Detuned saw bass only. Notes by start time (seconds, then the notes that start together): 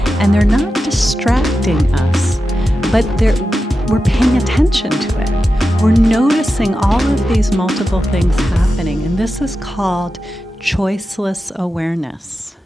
0.06 F2
0.41 F1
1.80 F2
2.32 F1
2.66 F1
3.18 F1
5.09 F1
5.61 F2
5.96 F1
7.87 C2
8.56 F1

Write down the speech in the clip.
and they're not distracting us, but we're paying attention to it. We're noticing all of these multiple things happening, and this is called choiceless awareness.